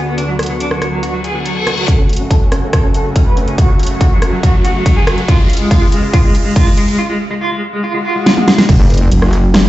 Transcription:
Already playing: D2 D3 B3 F#4
0.07 B3
0.18 D4, closed hi-hat
0.28 F#3
0.39 cross-stick, closed hi-hat
0.43 closed hi-hat
0.46 F#3, closed hi-hat
0.60 D4, closed hi-hat
0.71 F#3, cross-stick
0.82 F#3, cross-stick, closed hi-hat
0.92 F#3
1.03 F#4, closed hi-hat, reverse cymbal
1.14 F#3
1.24 G#4, closed hi-hat
1.35 F#3
1.46 F#3, closed hi-hat
1.56 A4
1.67 F#3, cross-stick, closed hi-hat
1.77 F#3, closed hi-hat
1.88 F#2 C#3 A3 F#4 A4, kick, closed hi-hat, riser
1.99 C#4
2.09 closed hi-hat
2.13 closed hi-hat
2.16 C#4, closed hi-hat
2.31 A4, kick, closed hi-hat
2.41 C#4
2.52 C#4, cross-stick, closed hi-hat
2.63 C#4
2.73 A4, kick, cross-stick, closed hi-hat
2.84 C#4
2.94 A4, closed hi-hat
3.05 C#4
3.16 C#4, kick, closed hi-hat
3.26 B4
3.37 C#4, closed hi-hat
3.48 C#4, closed hi-hat
3.58 F#4, kick, closed hi-hat
3.69 F#3
3.79 closed hi-hat
3.83 closed hi-hat
3.87 F#3, closed hi-hat
4.01 F#4, kick, closed hi-hat
4.11 F#3
4.22 F#3, cross-stick, closed hi-hat
4.33 F#3
4.43 F#4, kick, closed hi-hat
4.54 F#3
4.65 F#4, closed hi-hat
4.75 F#3
4.86 F#3, kick, closed hi-hat
4.97 G#4
5.07 F#3, cross-stick, closed hi-hat
5.18 F#3, closed hi-hat
5.28 C#2 G#3 F4, kick, closed hi-hat
5.39 G#3
5.50 closed hi-hat
5.53 closed hi-hat
5.57 G#3, closed hi-hat
5.71 F4, kick, closed hi-hat
5.82 G#3
5.92 G#3, closed hi-hat
6.03 G#3
6.13 F4, kick, closed hi-hat
6.24 G#3
6.35 closed hi-hat
6.45 G#3
6.56 F4, kick, closed hi-hat
6.67 G#3
6.77 G#3, closed hi-hat
6.88 G#3, closed hi-hat
6.99 F4
7.09 G#3
7.31 G#3
7.41 F4
7.52 G#3
7.73 G#3
7.84 F4, swell
7.94 G#3
8.05 F4
8.16 G#3
8.26 F4, snare
8.37 G#3, high tom
8.48 F4, snare
8.58 G#3, snare
8.69 F#1 F#3 C#4 C#5 F#5, kick, closed hi-hat, crash, sub drop
8.80 F#1
8.90 closed hi-hat
8.94 closed hi-hat
8.97 closed hi-hat
9.11 F#1, closed hi-hat, crash
9.22 cross-stick
9.33 closed hi-hat
9.54 cross-stick, snare, closed hi-hat, crash

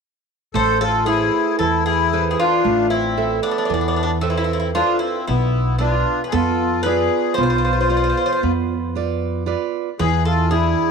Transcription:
0.54 A1 A3 A4 C5
0.81 F4 A4
1.06 E4 G#4 B4 C5
1.59 E2 E3 E4 A4
1.86 E4 G#4
2.13 A4 B4 C5
2.31 E4 G#4
2.39 D4 F4
2.64 A1 A3
2.90 C4 E4
3.17 A4 B4 E5
3.43 B3 D4
3.51 D4
3.58 D4
3.65 D4
3.70 E2 E3
3.74 D4
3.81 D4
3.88 D4
3.96 D4
4.03 D4
4.21 C4 E4 A4 B4 C5
4.30 E4
4.38 E4
4.44 E4
4.53 E4
4.60 E4
4.74 D4 F4 A4 B4 C5
4.99 C4 E4
5.27 B1 B3 E4
5.78 D4 F4 B4 D5
6.24 G#4 B4
6.32 F2 B3 F4 A4
6.83 F4 G#4 B4 D5
7.34 B3 C5
7.38 B1 F4
7.43 C5
7.50 C5
7.58 C5
7.65 C5
7.73 C5
7.81 C5
7.90 F4 B4 C5 D5
7.97 C5
8.04 C5
8.10 C5
8.17 C5
8.26 C5
8.33 C5
8.43 F2 B3
8.95 F4 B4 D5
9.46 F4 B4 D5
9.99 E2 E3 G#4 B4
10.25 F4 A4
10.51 D4 E4 G#4

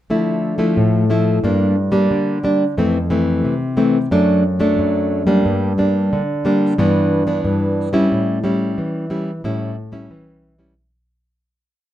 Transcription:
0.10 D3 F3 A3 E4
0.58 F3 A3 E4
0.77 A2
1.10 F3 A3 E4
1.44 G2 G3 A#3 D4
1.92 G3 A#3 D4
2.11 D3
2.44 G3 A#3 D4
2.77 F2 E3 A3 C4
3.10 E3 A3 C4
3.44 C3
3.77 E3 A3 C4
4.11 F#2 F#3 A3 D4
4.60 F#3 A3 D4
4.78 F#2
5.27 G3 A#3 D4
5.45 G2
5.78 G3 A#3 D4
6.13 D3
6.45 G3 A#3 D4
6.78 G2 E3 B3 D4
7.27 E3 B3 D4
7.45 G2
7.93 G3 C#4 E4
8.12 A2
8.44 G3 C#4 E4
8.78 E3
9.10 G3 C#4 E4
9.44 A2 G3 C#4 E4
9.92 G3 C#4 E4
10.11 E3
10.59 G3 C#4 E4

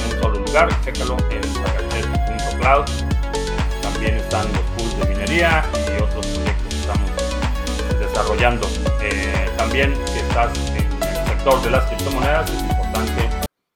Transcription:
Already playing: A3 B3 D4 C#5 G#5 G#6
0.11 B1 D5, cross-stick, closed hi-hat
0.21 B4, kick, closed hi-hat
0.35 B1, closed hi-hat
0.45 F#1 A4, open hi-hat
0.59 B1, closed hi-hat
0.71 kick, clap, closed hi-hat
0.83 F#1, closed hi-hat
0.95 B1, open hi-hat
1.07 B1, closed hi-hat
1.17 C#3 C#4 F4 G#4 B4 G#5, kick, closed hi-hat
1.31 C#2 C#4, closed hi-hat
1.43 C#2 C#4, cross-stick, open hi-hat
1.55 C#2 F#4, closed hi-hat
1.65 C#4 C#5, kick, clap, closed hi-hat
1.79 C#2 F4, cross-stick, closed hi-hat
1.91 C#2 C#4, clap, open hi-hat
2.03 C#2 C#4, cross-stick, closed hi-hat
2.13 F5, kick, closed hi-hat
2.27 C#2, closed hi-hat
2.39 G#1, open hi-hat
2.51 C#2, closed hi-hat
2.63 kick, clap, closed hi-hat
2.75 C#2, closed hi-hat
2.87 D2, open hi-hat
2.99 D2, closed hi-hat
3.11 F#3 E4 A4, kick, closed hi-hat
3.23 F#1 C#4, closed hi-hat
3.33 F#1 C#4 A4, open hi-hat, ride
3.47 F#1 B4, closed hi-hat
3.59 C#4, kick, clap, closed hi-hat
3.71 F#1 C#5, closed hi-hat
3.83 F#1 C#4, open hi-hat, ride
3.95 F#1 C#5, cross-stick, closed hi-hat
4.05 C#5, kick, closed hi-hat
4.19 F#1, closed hi-hat
4.31 F#2, open hi-hat, ride
4.43 F#1, closed hi-hat
4.55 kick, clap, closed hi-hat
4.67 F#2, closed hi-hat
4.79 F#1, open hi-hat, ride
4.91 F#1, closed hi-hat
5.01 A3 D4 F#4 D5, kick, closed hi-hat
5.15 D2 A3, closed hi-hat
5.27 D2 A3, open hi-hat, ride
5.39 D2 G#4, closed hi-hat
5.51 A3, kick, clap, closed hi-hat
5.63 D2 A4, closed hi-hat
5.73 D2 A3 D5, open hi-hat, ride
5.87 D2 B4, cross-stick, closed hi-hat
5.99 kick, closed hi-hat
6.11 D2, closed hi-hat
6.23 D1, open hi-hat, ride
6.35 D2, closed hi-hat
6.47 kick, clap, closed hi-hat
6.59 D1, closed hi-hat
6.71 D2, open hi-hat, ride
6.83 D2, closed hi-hat
6.95 B3 A4, kick, closed hi-hat
7.07 B1 B3, closed hi-hat
7.17 B1 B3 C#5, open hi-hat, ride
7.31 B1 B4, closed hi-hat
7.43 B3, kick, clap, closed hi-hat
7.55 B1 C#5, closed hi-hat
7.67 B1 B3, open hi-hat, ride
7.79 B1 D5, cross-stick, closed hi-hat
7.89 B4, kick, closed hi-hat
8.03 B1, closed hi-hat
8.14 F#1 A4, open hi-hat, ride
8.27 B1, closed hi-hat
8.39 kick, clap, closed hi-hat
8.51 F#1, closed hi-hat
8.63 B1, open hi-hat, ride
8.75 B1, closed hi-hat
8.86 C#3 C#4 F4 G#4 B4 C#5, kick, closed hi-hat
8.99 C#2 C#4, closed hi-hat
9.11 C#2 C#4, cross-stick, open hi-hat, ride
9.23 C#2 A4, closed hi-hat
9.34 C#4 C#5, kick, clap, closed hi-hat
9.47 C#2 B4, cross-stick, closed hi-hat
9.59 C#2 C#4, clap, open hi-hat, ride
9.71 C#2 C#5, cross-stick, closed hi-hat
9.82 B4, kick, closed hi-hat
9.95 D2, closed hi-hat
10.07 B1, open hi-hat, ride
10.19 C#2, closed hi-hat
10.31 kick, clap, closed hi-hat
10.43 C#2, closed hi-hat
10.55 C#2, open hi-hat, ride
10.67 C#2, closed hi-hat
10.79 F#3 E4 A4 B5 B6, kick, closed hi-hat, shaker
10.91 F#1 C#4, closed hi-hat
11.01 F#1 F#3 C#4 E4 A4 E5, open hi-hat, ride, shaker
11.15 F#1 B4, closed hi-hat, shaker
11.26 C#4, kick, clap, closed hi-hat, shaker
11.39 F#1 C#5, closed hi-hat
11.51 F#1 F#3 C#4 E4 A4, open hi-hat, ride, shaker
11.63 F#1 C#5, cross-stick, closed hi-hat, shaker
11.74 E5, kick, closed hi-hat, shaker
11.87 F#1, closed hi-hat
11.99 F#2 F#3 C#4 E4 A4, open hi-hat, ride, shaker
12.11 F#1, closed hi-hat, shaker
12.22 F#5, kick, clap, closed hi-hat, shaker
12.35 F#2, closed hi-hat
12.47 F#1 F#3 C#4 E4 A4, open hi-hat, ride, shaker
12.59 F#1, closed hi-hat, shaker
12.70 A3 D4 F#4 F#5, kick, closed hi-hat, shaker
12.83 D2 A3, closed hi-hat
12.95 D2 F#3 A3 D4 A4, open hi-hat, ride, shaker
13.07 D2 G#4, closed hi-hat, shaker
13.19 A3, kick, clap, closed hi-hat, shaker
13.31 D2 A4, closed hi-hat
13.41 D2 F#3 A3 D4 A4 D5, open hi-hat, ride, shaker

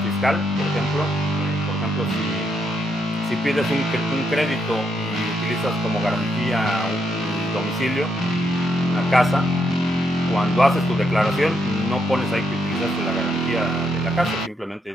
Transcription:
Already playing: G2 D3 G3
0.56 G2 D3 G3
2.08 A2 E3 A3
3.61 A2 E3 A3
5.13 A2 E3 A3
6.65 A2 E3 A3
8.18 F2 C3 F3
9.70 F2 C3 F3
11.21 G2 D3 G3
12.72 E2 B2 E3
14.24 A2 E3 A3

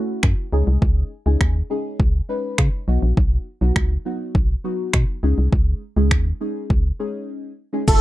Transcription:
Already playing: A3 C#4 E4 F#4
0.23 F#2, finger snap, kick
0.52 C#2 G#3 C#4 D#4 G#4
0.67 C2
0.82 C#2, kick
1.26 C#2 G#3 C#4 D#4 G#4
1.41 D#2, finger snap, kick
1.70 G#3 C#4 D#4 G#4
2.00 C#2, kick
2.29 G#3 C#4 D#4 B4
2.58 C#3, finger snap, kick
2.88 B1 F#3 B3 D#4 F#4
3.03 A#1
3.17 B1, kick
3.61 B1 F#3 B3 D#4 F#4
3.76 C#2, finger snap, kick
4.05 F#3 B3 D#4 F#4
4.35 B1, kick
4.64 F#3 B3 D#4 F#4
4.93 B2, finger snap, kick
5.23 C#2 G#3 C#4 D#4 G#4
5.38 C2
5.52 C#2, kick
5.96 C#2 G#3 C#4 D#4 G#4
6.11 D#2, finger snap, kick
6.40 G#3 C#4 D#4 G#4
6.70 C#2, kick
6.99 G#3 C#4 D#4 G#4
7.73 G#3 C#4 D#4 G#4
7.87 F#1 A3 C#4 E4 F#4 A4, kick, crash, tambourine, shaker

